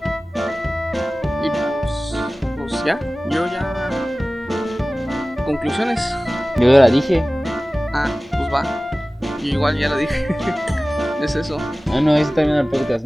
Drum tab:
CC |--------|--------|--------|--------|
SD |--oo--o-|--o---oo|--o---oo|-ooo--oo|
BD |o---o---|o---o---|o---o---|o---o---|

CC |--------|--------|--------|--------|
SD |-oo---oo|-ooo-ooo|--oo--oo|-oo---oo|
BD |o---o---|o---o---|o---o---|o---o---|

CC |--------|--------|x-------|
SD |-ooo--oo|-ooooooo|--o---o-|
BD |o---o---|o---o---|o---o---|